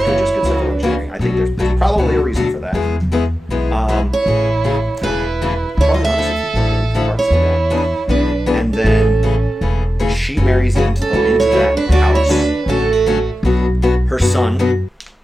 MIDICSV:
0, 0, Header, 1, 5, 480
1, 0, Start_track
1, 0, Key_signature, 3, "major"
1, 0, Tempo, 382166
1, 1510, Time_signature, 4, 2, 24, 8
1, 13027, Key_signature, 3, "minor"
1, 18701, End_track
2, 0, Start_track
2, 0, Title_t, "Steel-string acoustic guitar"
2, 0, Program_c, 0, 25
2, 0, Note_on_c, 0, 73, 85
2, 863, Note_off_c, 0, 73, 0
2, 863, Note_on_c, 0, 71, 85
2, 1293, Note_off_c, 0, 71, 0
2, 5192, Note_on_c, 0, 73, 92
2, 6322, Note_on_c, 0, 71, 90
2, 6352, Note_off_c, 0, 73, 0
2, 7223, Note_off_c, 0, 71, 0
2, 7293, Note_on_c, 0, 73, 95
2, 7457, Note_off_c, 0, 73, 0
2, 7463, Note_on_c, 0, 75, 79
2, 7568, Note_off_c, 0, 75, 0
2, 7593, Note_on_c, 0, 76, 104
2, 8968, Note_off_c, 0, 76, 0
2, 9028, Note_on_c, 0, 73, 81
2, 10175, Note_off_c, 0, 73, 0
2, 10180, Note_on_c, 0, 71, 71
2, 10611, Note_off_c, 0, 71, 0
2, 10967, Note_on_c, 0, 69, 74
2, 12518, Note_off_c, 0, 69, 0
2, 13541, Note_on_c, 0, 68, 72
2, 13618, Note_off_c, 0, 68, 0
2, 13835, Note_on_c, 0, 69, 90
2, 14269, Note_off_c, 0, 69, 0
2, 14315, Note_on_c, 0, 73, 88
2, 14748, Note_off_c, 0, 73, 0
2, 14782, Note_on_c, 0, 71, 99
2, 14961, Note_off_c, 0, 71, 0
2, 14972, Note_on_c, 0, 74, 104
2, 15239, Note_off_c, 0, 74, 0
2, 15263, Note_on_c, 0, 73, 93
2, 15441, Note_off_c, 0, 73, 0
2, 15461, Note_on_c, 0, 71, 93
2, 15939, Note_off_c, 0, 71, 0
2, 15945, Note_on_c, 0, 69, 88
2, 16236, Note_off_c, 0, 69, 0
2, 16236, Note_on_c, 0, 66, 69
2, 16702, Note_off_c, 0, 66, 0
2, 18701, End_track
3, 0, Start_track
3, 0, Title_t, "Violin"
3, 0, Program_c, 1, 40
3, 0, Note_on_c, 1, 64, 78
3, 841, Note_off_c, 1, 64, 0
3, 841, Note_on_c, 1, 62, 78
3, 1276, Note_off_c, 1, 62, 0
3, 5145, Note_on_c, 1, 64, 80
3, 6245, Note_off_c, 1, 64, 0
3, 6316, Note_on_c, 1, 64, 75
3, 7220, Note_off_c, 1, 64, 0
3, 7248, Note_on_c, 1, 64, 78
3, 7431, Note_off_c, 1, 64, 0
3, 7452, Note_on_c, 1, 65, 58
3, 7555, Note_off_c, 1, 65, 0
3, 7569, Note_on_c, 1, 69, 89
3, 8956, Note_off_c, 1, 69, 0
3, 9023, Note_on_c, 1, 64, 77
3, 10105, Note_off_c, 1, 64, 0
3, 10158, Note_on_c, 1, 62, 81
3, 10599, Note_off_c, 1, 62, 0
3, 10948, Note_on_c, 1, 61, 64
3, 12509, Note_off_c, 1, 61, 0
3, 13501, Note_on_c, 1, 61, 75
3, 13637, Note_off_c, 1, 61, 0
3, 13793, Note_on_c, 1, 61, 64
3, 14246, Note_off_c, 1, 61, 0
3, 14276, Note_on_c, 1, 64, 92
3, 14728, Note_off_c, 1, 64, 0
3, 14763, Note_on_c, 1, 62, 80
3, 14934, Note_off_c, 1, 62, 0
3, 14949, Note_on_c, 1, 66, 100
3, 15227, Note_off_c, 1, 66, 0
3, 15247, Note_on_c, 1, 64, 76
3, 15416, Note_off_c, 1, 64, 0
3, 15424, Note_on_c, 1, 62, 83
3, 15872, Note_off_c, 1, 62, 0
3, 15903, Note_on_c, 1, 61, 76
3, 16203, Note_on_c, 1, 57, 66
3, 16222, Note_off_c, 1, 61, 0
3, 16685, Note_off_c, 1, 57, 0
3, 18701, End_track
4, 0, Start_track
4, 0, Title_t, "Steel-string acoustic guitar"
4, 0, Program_c, 2, 25
4, 72, Note_on_c, 2, 49, 70
4, 83, Note_on_c, 2, 52, 69
4, 83, Note_on_c, 2, 58, 82
4, 89, Note_on_c, 2, 61, 80
4, 93, Note_on_c, 2, 66, 74
4, 214, Note_off_c, 2, 49, 0
4, 219, Note_off_c, 2, 52, 0
4, 219, Note_off_c, 2, 58, 0
4, 222, Note_off_c, 2, 61, 0
4, 224, Note_off_c, 2, 66, 0
4, 555, Note_on_c, 2, 49, 64
4, 564, Note_on_c, 2, 52, 55
4, 565, Note_on_c, 2, 61, 68
4, 566, Note_on_c, 2, 58, 71
4, 572, Note_on_c, 2, 66, 73
4, 820, Note_off_c, 2, 49, 0
4, 825, Note_off_c, 2, 52, 0
4, 825, Note_off_c, 2, 61, 0
4, 826, Note_off_c, 2, 58, 0
4, 829, Note_off_c, 2, 66, 0
4, 1037, Note_on_c, 2, 49, 80
4, 1042, Note_on_c, 2, 52, 92
4, 1042, Note_on_c, 2, 58, 82
4, 1054, Note_on_c, 2, 61, 98
4, 1056, Note_on_c, 2, 66, 91
4, 1175, Note_off_c, 2, 49, 0
4, 1178, Note_off_c, 2, 52, 0
4, 1178, Note_off_c, 2, 58, 0
4, 1184, Note_off_c, 2, 61, 0
4, 1185, Note_off_c, 2, 66, 0
4, 1516, Note_on_c, 2, 47, 61
4, 1522, Note_on_c, 2, 54, 65
4, 1528, Note_on_c, 2, 57, 68
4, 1533, Note_on_c, 2, 62, 68
4, 1535, Note_on_c, 2, 66, 68
4, 1780, Note_off_c, 2, 47, 0
4, 1783, Note_off_c, 2, 54, 0
4, 1786, Note_off_c, 2, 57, 0
4, 1788, Note_off_c, 2, 62, 0
4, 1789, Note_off_c, 2, 66, 0
4, 1995, Note_on_c, 2, 47, 76
4, 2002, Note_on_c, 2, 54, 80
4, 2007, Note_on_c, 2, 57, 82
4, 2012, Note_on_c, 2, 62, 75
4, 2014, Note_on_c, 2, 66, 78
4, 2133, Note_off_c, 2, 47, 0
4, 2137, Note_off_c, 2, 54, 0
4, 2139, Note_off_c, 2, 57, 0
4, 2142, Note_off_c, 2, 62, 0
4, 2143, Note_off_c, 2, 66, 0
4, 2486, Note_on_c, 2, 47, 64
4, 2492, Note_on_c, 2, 54, 62
4, 2499, Note_on_c, 2, 57, 55
4, 2504, Note_on_c, 2, 62, 74
4, 2505, Note_on_c, 2, 66, 70
4, 2744, Note_off_c, 2, 47, 0
4, 2747, Note_off_c, 2, 54, 0
4, 2751, Note_off_c, 2, 57, 0
4, 2753, Note_off_c, 2, 62, 0
4, 2753, Note_off_c, 2, 66, 0
4, 2952, Note_on_c, 2, 47, 75
4, 2959, Note_on_c, 2, 54, 85
4, 2965, Note_on_c, 2, 57, 91
4, 2969, Note_on_c, 2, 62, 102
4, 2977, Note_on_c, 2, 66, 94
4, 3091, Note_off_c, 2, 47, 0
4, 3095, Note_off_c, 2, 54, 0
4, 3098, Note_off_c, 2, 57, 0
4, 3099, Note_off_c, 2, 62, 0
4, 3103, Note_off_c, 2, 66, 0
4, 3440, Note_on_c, 2, 52, 60
4, 3449, Note_on_c, 2, 56, 63
4, 3452, Note_on_c, 2, 59, 66
4, 3454, Note_on_c, 2, 64, 78
4, 3455, Note_on_c, 2, 68, 79
4, 3700, Note_off_c, 2, 52, 0
4, 3705, Note_off_c, 2, 56, 0
4, 3706, Note_off_c, 2, 59, 0
4, 3708, Note_off_c, 2, 64, 0
4, 3708, Note_off_c, 2, 68, 0
4, 3914, Note_on_c, 2, 52, 83
4, 3921, Note_on_c, 2, 56, 78
4, 3928, Note_on_c, 2, 59, 80
4, 3930, Note_on_c, 2, 64, 92
4, 3933, Note_on_c, 2, 68, 79
4, 4051, Note_off_c, 2, 52, 0
4, 4055, Note_off_c, 2, 56, 0
4, 4058, Note_off_c, 2, 59, 0
4, 4059, Note_off_c, 2, 64, 0
4, 4061, Note_off_c, 2, 68, 0
4, 4400, Note_on_c, 2, 52, 62
4, 4404, Note_on_c, 2, 56, 70
4, 4412, Note_on_c, 2, 64, 68
4, 4413, Note_on_c, 2, 59, 67
4, 4420, Note_on_c, 2, 68, 76
4, 4660, Note_off_c, 2, 52, 0
4, 4662, Note_off_c, 2, 56, 0
4, 4666, Note_off_c, 2, 59, 0
4, 4666, Note_off_c, 2, 64, 0
4, 4670, Note_off_c, 2, 68, 0
4, 4877, Note_on_c, 2, 52, 80
4, 4881, Note_on_c, 2, 56, 79
4, 4888, Note_on_c, 2, 59, 85
4, 4891, Note_on_c, 2, 64, 90
4, 4901, Note_on_c, 2, 68, 80
4, 5013, Note_off_c, 2, 52, 0
4, 5015, Note_off_c, 2, 56, 0
4, 5018, Note_off_c, 2, 59, 0
4, 5019, Note_off_c, 2, 64, 0
4, 5024, Note_off_c, 2, 68, 0
4, 5357, Note_on_c, 2, 49, 63
4, 5369, Note_on_c, 2, 52, 60
4, 5370, Note_on_c, 2, 57, 60
4, 5370, Note_on_c, 2, 61, 71
4, 5377, Note_on_c, 2, 68, 71
4, 5618, Note_off_c, 2, 49, 0
4, 5624, Note_off_c, 2, 52, 0
4, 5625, Note_off_c, 2, 57, 0
4, 5625, Note_off_c, 2, 61, 0
4, 5628, Note_off_c, 2, 68, 0
4, 5829, Note_on_c, 2, 49, 68
4, 5833, Note_on_c, 2, 52, 74
4, 5838, Note_on_c, 2, 57, 74
4, 5839, Note_on_c, 2, 61, 82
4, 5847, Note_on_c, 2, 68, 82
4, 5968, Note_off_c, 2, 49, 0
4, 5970, Note_off_c, 2, 52, 0
4, 5973, Note_off_c, 2, 57, 0
4, 5973, Note_off_c, 2, 61, 0
4, 5977, Note_off_c, 2, 68, 0
4, 6318, Note_on_c, 2, 49, 66
4, 6319, Note_on_c, 2, 52, 55
4, 6321, Note_on_c, 2, 57, 67
4, 6327, Note_on_c, 2, 61, 69
4, 6332, Note_on_c, 2, 68, 78
4, 6578, Note_off_c, 2, 49, 0
4, 6579, Note_off_c, 2, 52, 0
4, 6580, Note_off_c, 2, 57, 0
4, 6583, Note_off_c, 2, 61, 0
4, 6586, Note_off_c, 2, 68, 0
4, 6802, Note_on_c, 2, 49, 81
4, 6806, Note_on_c, 2, 52, 86
4, 6808, Note_on_c, 2, 57, 85
4, 6812, Note_on_c, 2, 61, 76
4, 6814, Note_on_c, 2, 68, 94
4, 6934, Note_off_c, 2, 49, 0
4, 6936, Note_off_c, 2, 52, 0
4, 6938, Note_off_c, 2, 57, 0
4, 6940, Note_off_c, 2, 61, 0
4, 6941, Note_off_c, 2, 68, 0
4, 7290, Note_on_c, 2, 50, 65
4, 7291, Note_on_c, 2, 53, 60
4, 7301, Note_on_c, 2, 57, 67
4, 7302, Note_on_c, 2, 64, 71
4, 7545, Note_off_c, 2, 50, 0
4, 7545, Note_off_c, 2, 53, 0
4, 7550, Note_off_c, 2, 57, 0
4, 7550, Note_off_c, 2, 64, 0
4, 7763, Note_on_c, 2, 50, 81
4, 7767, Note_on_c, 2, 53, 81
4, 7771, Note_on_c, 2, 64, 78
4, 7775, Note_on_c, 2, 57, 81
4, 7895, Note_off_c, 2, 50, 0
4, 7897, Note_off_c, 2, 53, 0
4, 7899, Note_off_c, 2, 64, 0
4, 7901, Note_off_c, 2, 57, 0
4, 8233, Note_on_c, 2, 50, 67
4, 8242, Note_on_c, 2, 53, 63
4, 8249, Note_on_c, 2, 57, 79
4, 8254, Note_on_c, 2, 64, 66
4, 8496, Note_off_c, 2, 50, 0
4, 8501, Note_off_c, 2, 53, 0
4, 8504, Note_off_c, 2, 57, 0
4, 8506, Note_off_c, 2, 64, 0
4, 8724, Note_on_c, 2, 50, 87
4, 8734, Note_on_c, 2, 53, 89
4, 8740, Note_on_c, 2, 57, 83
4, 8744, Note_on_c, 2, 64, 89
4, 8856, Note_off_c, 2, 50, 0
4, 8861, Note_off_c, 2, 53, 0
4, 8864, Note_off_c, 2, 57, 0
4, 8866, Note_off_c, 2, 64, 0
4, 9198, Note_on_c, 2, 52, 69
4, 9204, Note_on_c, 2, 59, 68
4, 9210, Note_on_c, 2, 62, 72
4, 9217, Note_on_c, 2, 68, 64
4, 9459, Note_off_c, 2, 52, 0
4, 9462, Note_off_c, 2, 59, 0
4, 9465, Note_off_c, 2, 62, 0
4, 9468, Note_off_c, 2, 68, 0
4, 9674, Note_on_c, 2, 52, 72
4, 9681, Note_on_c, 2, 59, 89
4, 9689, Note_on_c, 2, 68, 98
4, 9690, Note_on_c, 2, 62, 83
4, 9811, Note_off_c, 2, 52, 0
4, 9815, Note_off_c, 2, 59, 0
4, 9819, Note_off_c, 2, 62, 0
4, 9819, Note_off_c, 2, 68, 0
4, 10161, Note_on_c, 2, 52, 69
4, 10166, Note_on_c, 2, 59, 70
4, 10170, Note_on_c, 2, 62, 69
4, 10177, Note_on_c, 2, 68, 66
4, 10421, Note_off_c, 2, 52, 0
4, 10423, Note_off_c, 2, 59, 0
4, 10425, Note_off_c, 2, 62, 0
4, 10429, Note_off_c, 2, 68, 0
4, 10630, Note_on_c, 2, 52, 90
4, 10640, Note_on_c, 2, 59, 89
4, 10642, Note_on_c, 2, 62, 78
4, 10648, Note_on_c, 2, 68, 91
4, 10770, Note_off_c, 2, 52, 0
4, 10774, Note_off_c, 2, 59, 0
4, 10776, Note_off_c, 2, 62, 0
4, 10778, Note_off_c, 2, 68, 0
4, 11122, Note_on_c, 2, 49, 58
4, 11127, Note_on_c, 2, 52, 65
4, 11129, Note_on_c, 2, 57, 70
4, 11131, Note_on_c, 2, 61, 75
4, 11133, Note_on_c, 2, 68, 67
4, 11382, Note_off_c, 2, 49, 0
4, 11384, Note_off_c, 2, 52, 0
4, 11385, Note_off_c, 2, 57, 0
4, 11386, Note_off_c, 2, 61, 0
4, 11387, Note_off_c, 2, 68, 0
4, 11590, Note_on_c, 2, 52, 81
4, 11592, Note_on_c, 2, 49, 70
4, 11599, Note_on_c, 2, 57, 76
4, 11604, Note_on_c, 2, 61, 85
4, 11610, Note_on_c, 2, 68, 79
4, 11730, Note_off_c, 2, 52, 0
4, 11731, Note_off_c, 2, 49, 0
4, 11735, Note_off_c, 2, 57, 0
4, 11737, Note_off_c, 2, 61, 0
4, 11740, Note_off_c, 2, 68, 0
4, 12075, Note_on_c, 2, 49, 57
4, 12076, Note_on_c, 2, 52, 65
4, 12079, Note_on_c, 2, 57, 60
4, 12087, Note_on_c, 2, 61, 57
4, 12092, Note_on_c, 2, 68, 66
4, 12339, Note_off_c, 2, 49, 0
4, 12339, Note_off_c, 2, 52, 0
4, 12341, Note_off_c, 2, 57, 0
4, 12344, Note_off_c, 2, 61, 0
4, 12347, Note_off_c, 2, 68, 0
4, 12553, Note_on_c, 2, 49, 73
4, 12555, Note_on_c, 2, 52, 76
4, 12560, Note_on_c, 2, 57, 83
4, 12561, Note_on_c, 2, 61, 85
4, 12568, Note_on_c, 2, 68, 85
4, 12692, Note_off_c, 2, 49, 0
4, 12693, Note_off_c, 2, 52, 0
4, 12695, Note_off_c, 2, 57, 0
4, 12696, Note_off_c, 2, 61, 0
4, 12699, Note_off_c, 2, 68, 0
4, 13025, Note_on_c, 2, 49, 65
4, 13025, Note_on_c, 2, 52, 71
4, 13034, Note_on_c, 2, 57, 75
4, 13037, Note_on_c, 2, 61, 74
4, 13038, Note_on_c, 2, 66, 68
4, 13294, Note_off_c, 2, 49, 0
4, 13294, Note_off_c, 2, 52, 0
4, 13298, Note_off_c, 2, 57, 0
4, 13300, Note_off_c, 2, 61, 0
4, 13300, Note_off_c, 2, 66, 0
4, 13508, Note_on_c, 2, 49, 84
4, 13512, Note_on_c, 2, 52, 87
4, 13519, Note_on_c, 2, 57, 71
4, 13519, Note_on_c, 2, 61, 89
4, 13524, Note_on_c, 2, 66, 85
4, 13650, Note_off_c, 2, 49, 0
4, 13652, Note_off_c, 2, 52, 0
4, 13655, Note_off_c, 2, 57, 0
4, 13655, Note_off_c, 2, 61, 0
4, 13658, Note_off_c, 2, 66, 0
4, 13982, Note_on_c, 2, 49, 73
4, 13991, Note_on_c, 2, 52, 63
4, 13994, Note_on_c, 2, 57, 78
4, 13997, Note_on_c, 2, 61, 72
4, 14003, Note_on_c, 2, 66, 82
4, 14253, Note_off_c, 2, 49, 0
4, 14257, Note_off_c, 2, 52, 0
4, 14258, Note_off_c, 2, 57, 0
4, 14260, Note_off_c, 2, 61, 0
4, 14263, Note_off_c, 2, 66, 0
4, 14456, Note_on_c, 2, 49, 78
4, 14466, Note_on_c, 2, 52, 86
4, 14472, Note_on_c, 2, 57, 84
4, 14473, Note_on_c, 2, 61, 87
4, 14480, Note_on_c, 2, 66, 98
4, 14604, Note_off_c, 2, 49, 0
4, 14609, Note_off_c, 2, 52, 0
4, 14612, Note_off_c, 2, 57, 0
4, 14612, Note_off_c, 2, 61, 0
4, 14616, Note_off_c, 2, 66, 0
4, 14951, Note_on_c, 2, 50, 71
4, 14954, Note_on_c, 2, 54, 60
4, 14961, Note_on_c, 2, 57, 67
4, 14969, Note_on_c, 2, 61, 69
4, 14973, Note_on_c, 2, 66, 67
4, 15217, Note_off_c, 2, 50, 0
4, 15219, Note_off_c, 2, 54, 0
4, 15222, Note_off_c, 2, 57, 0
4, 15226, Note_off_c, 2, 61, 0
4, 15228, Note_off_c, 2, 66, 0
4, 15432, Note_on_c, 2, 50, 79
4, 15438, Note_on_c, 2, 54, 90
4, 15441, Note_on_c, 2, 57, 80
4, 15446, Note_on_c, 2, 66, 91
4, 15447, Note_on_c, 2, 61, 91
4, 15572, Note_off_c, 2, 50, 0
4, 15575, Note_off_c, 2, 54, 0
4, 15577, Note_off_c, 2, 57, 0
4, 15579, Note_off_c, 2, 66, 0
4, 15580, Note_off_c, 2, 61, 0
4, 15923, Note_on_c, 2, 50, 63
4, 15925, Note_on_c, 2, 54, 65
4, 15935, Note_on_c, 2, 57, 77
4, 15940, Note_on_c, 2, 61, 73
4, 15942, Note_on_c, 2, 66, 78
4, 16183, Note_off_c, 2, 50, 0
4, 16185, Note_off_c, 2, 54, 0
4, 16189, Note_off_c, 2, 57, 0
4, 16192, Note_off_c, 2, 61, 0
4, 16193, Note_off_c, 2, 66, 0
4, 16407, Note_on_c, 2, 50, 88
4, 16410, Note_on_c, 2, 54, 89
4, 16419, Note_on_c, 2, 57, 95
4, 16423, Note_on_c, 2, 61, 103
4, 16425, Note_on_c, 2, 66, 91
4, 16539, Note_off_c, 2, 50, 0
4, 16541, Note_off_c, 2, 54, 0
4, 16546, Note_off_c, 2, 57, 0
4, 16548, Note_off_c, 2, 61, 0
4, 16549, Note_off_c, 2, 66, 0
4, 16889, Note_on_c, 2, 47, 67
4, 16891, Note_on_c, 2, 54, 76
4, 16893, Note_on_c, 2, 59, 68
4, 16905, Note_on_c, 2, 62, 63
4, 16905, Note_on_c, 2, 66, 81
4, 17146, Note_off_c, 2, 47, 0
4, 17147, Note_off_c, 2, 54, 0
4, 17149, Note_off_c, 2, 59, 0
4, 17154, Note_off_c, 2, 62, 0
4, 17155, Note_off_c, 2, 66, 0
4, 17361, Note_on_c, 2, 47, 82
4, 17363, Note_on_c, 2, 54, 79
4, 17369, Note_on_c, 2, 62, 78
4, 17373, Note_on_c, 2, 59, 89
4, 17375, Note_on_c, 2, 66, 94
4, 17497, Note_off_c, 2, 47, 0
4, 17497, Note_off_c, 2, 54, 0
4, 17500, Note_off_c, 2, 62, 0
4, 17503, Note_off_c, 2, 59, 0
4, 17503, Note_off_c, 2, 66, 0
4, 17843, Note_on_c, 2, 47, 63
4, 17848, Note_on_c, 2, 54, 68
4, 17849, Note_on_c, 2, 59, 75
4, 17855, Note_on_c, 2, 62, 63
4, 17858, Note_on_c, 2, 66, 74
4, 18103, Note_off_c, 2, 47, 0
4, 18106, Note_off_c, 2, 54, 0
4, 18106, Note_off_c, 2, 59, 0
4, 18109, Note_off_c, 2, 62, 0
4, 18111, Note_off_c, 2, 66, 0
4, 18326, Note_on_c, 2, 54, 81
4, 18329, Note_on_c, 2, 47, 91
4, 18332, Note_on_c, 2, 59, 91
4, 18337, Note_on_c, 2, 62, 89
4, 18341, Note_on_c, 2, 66, 101
4, 18459, Note_off_c, 2, 54, 0
4, 18460, Note_off_c, 2, 47, 0
4, 18462, Note_off_c, 2, 59, 0
4, 18464, Note_off_c, 2, 62, 0
4, 18467, Note_off_c, 2, 66, 0
4, 18701, End_track
5, 0, Start_track
5, 0, Title_t, "Upright bass"
5, 0, Program_c, 3, 32
5, 0, Note_on_c, 3, 30, 88
5, 350, Note_off_c, 3, 30, 0
5, 538, Note_on_c, 3, 37, 70
5, 1310, Note_off_c, 3, 37, 0
5, 1498, Note_on_c, 3, 35, 88
5, 1886, Note_off_c, 3, 35, 0
5, 1979, Note_on_c, 3, 35, 81
5, 2390, Note_off_c, 3, 35, 0
5, 2459, Note_on_c, 3, 37, 69
5, 2870, Note_off_c, 3, 37, 0
5, 2931, Note_on_c, 3, 38, 75
5, 3345, Note_off_c, 3, 38, 0
5, 3425, Note_on_c, 3, 40, 82
5, 4193, Note_off_c, 3, 40, 0
5, 4381, Note_on_c, 3, 35, 61
5, 5150, Note_off_c, 3, 35, 0
5, 5348, Note_on_c, 3, 33, 84
5, 6114, Note_off_c, 3, 33, 0
5, 6299, Note_on_c, 3, 28, 71
5, 7069, Note_off_c, 3, 28, 0
5, 7253, Note_on_c, 3, 38, 92
5, 8025, Note_off_c, 3, 38, 0
5, 8209, Note_on_c, 3, 33, 73
5, 8984, Note_off_c, 3, 33, 0
5, 9176, Note_on_c, 3, 40, 84
5, 9948, Note_off_c, 3, 40, 0
5, 10146, Note_on_c, 3, 35, 73
5, 10915, Note_off_c, 3, 35, 0
5, 11104, Note_on_c, 3, 33, 83
5, 11874, Note_off_c, 3, 33, 0
5, 12072, Note_on_c, 3, 28, 71
5, 12838, Note_off_c, 3, 28, 0
5, 13025, Note_on_c, 3, 30, 89
5, 13795, Note_off_c, 3, 30, 0
5, 13982, Note_on_c, 3, 37, 84
5, 14753, Note_off_c, 3, 37, 0
5, 14935, Note_on_c, 3, 38, 94
5, 15708, Note_off_c, 3, 38, 0
5, 15902, Note_on_c, 3, 33, 75
5, 16673, Note_off_c, 3, 33, 0
5, 16868, Note_on_c, 3, 35, 101
5, 17636, Note_off_c, 3, 35, 0
5, 17833, Note_on_c, 3, 42, 77
5, 18599, Note_off_c, 3, 42, 0
5, 18701, End_track
0, 0, End_of_file